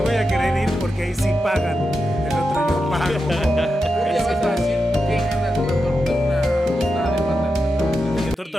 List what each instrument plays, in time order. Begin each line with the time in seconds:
0.04 upright bass G#1, trombone G#3, vibraphone F5, hi-hat pedal, ride
0.29 trombone C4, vibraphone G5, kick, ride
0.43 upright bass F1
0.66 upright piano C3 F3 A#3 D#4 G#4, snare
0.80 upright bass G1, ride
1.17 upright bass G#1, trombone G3, hi-hat pedal, ride
1.22 vibraphone D#5
1.42 muted upright bass stroke
1.54 upright bass F2, upright piano C#3 F#3 B3 E4 A4, trombone G#3, vibraphone F5, ride
1.79 upright piano D3 C4 F4 G4 A#4
1.93 upright bass G#2, hi-hat pedal, ride
2.17 muted upright bass stroke, kick
2.30 upright bass G2, trombone C4, vibraphone G#5, hi-hat pedal, ride
2.55 trombone D4, vibraphone A#5, muted upright bass stroke
2.67 upright bass F2, upright piano D3 G3 C4 F4 A#4, snare, ride
2.92 kick
3.05 upright bass D2, hi-hat pedal, ride
3.18 snare
3.31 snare
3.42 upright bass D#2, trombone G3, vibraphone D#5, ride
3.67 muted upright bass stroke
3.81 upright bass F2, trombone G#3, vibraphone F5, ride
4.19 upright bass D2, hi-hat pedal, ride
4.42 upright piano F3 A#3 D#4 G#4 D5, muted upright bass stroke, ride
4.55 upright bass A#1, trombone F3, vibraphone D5, hi-hat pedal, ride
4.92 upright bass G#1, upright piano D#3 G#3 D4 G4 C5, trombone G#3, vibraphone F5, ride
5.17 snare
5.31 upright bass G1, hi-hat pedal, ride
5.55 upright piano D3 G3 C4 F4 A#4, ride
5.63 trombone D3, vibraphone B4
5.68 upright bass F1, trombone F3, vibraphone C5, ride
6.05 upright bass C2, upright piano C3 F3 A#3 D#4 G#4, trombone F3, vibraphone D5, ride
6.42 upright bass D2, trombone F3, vibraphone C5, hi-hat pedal, ride
6.66 upright piano C3 F3 A#3 D#4 G#4, ride
6.81 upright bass F2, trombone G#3, vibraphone F5, hi-hat pedal, ride
7.04 trombone G3, vibraphone D#5, muted upright bass stroke, kick
7.17 upright bass D#2, upright piano E3 A#3 C#4 D#4 G4, ride
7.55 upright bass C#2, hi-hat pedal, ride
7.79 upright piano E3 A#3 C#4 D#4 G4, kick, ride
7.92 upright bass A#1, ride
8.17 snare
8.30 upright bass G#1, upright piano D3, ride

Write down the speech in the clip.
voy a querer ir porque ahí sí pagan. En el otro yo pago. Un día sí vas a decir qué ganas de una tor- de una tostada de pata del Metro Portales. Dije torta